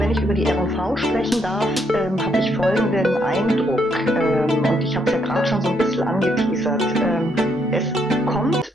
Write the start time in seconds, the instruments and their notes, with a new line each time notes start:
Already playing: 808-style bass D2, ambient pad D3 A3 E4 F#4
0.17 cross-stick
0.45 synth pluck D4 E4 F#4 A4
1.03 synth pluck D4 E4 F#4 A4
1.32 cross-stick, snare
1.60 synth pluck D4 E4 F#4 A4
1.76 snare
1.90 ambient pad C#3 A3 B3 E4, soft synth lead A4
2.18 synth pluck E4 A4
2.33 synth pluck A3 B3 C#4 E4 A4, soft synth lead E5
2.63 soft synth lead C#5
2.75 synth pluck A3 B3 C#4 E4 A4, soft synth lead B4
3.05 soft synth lead B4
3.33 synth pluck E4 A4
3.48 synth pluck A3 B3 C#4 E4 A4
3.78 soft synth lead A4
3.91 synth pluck E4 A4
4.06 synth pluck A3 B3 C#4 E4 A4, soft synth lead B4
4.20 soft synth lead A4
4.49 synth pluck E4 A4
4.64 synth pluck A3 B3 C#4 E4 A4, soft synth lead E5
5.06 synth pluck A3 B3 C#4 E4 A4, soft synth lead B4
5.36 soft synth lead C#5
5.64 synth pluck E4 A4
5.79 synth pluck A3 B3 C#4 E4 A4, soft synth lead A4
6.22 synth pluck E4 F#4, soft synth lead B4
6.37 synth pluck A3 B3 C#4 E4 A4
6.52 ambient pad D3 F#4
6.79 synth pluck F#4 A4
6.95 synth pluck A3 B3 D4 F#4 A4
7.37 synth pluck A3 B3 D4 F#4 A4
7.95 synth pluck F#4 A4
8.10 synth pluck A3 B3 D4 F#4 A4
8.53 synth pluck F#4 B4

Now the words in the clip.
wenn ich über die R&V sprechen darf, ähm, habe ich folgenden Eindruck ähm, und ich habe es ja gerade schon so ein bisschen angeteasert. Ähm, es kommt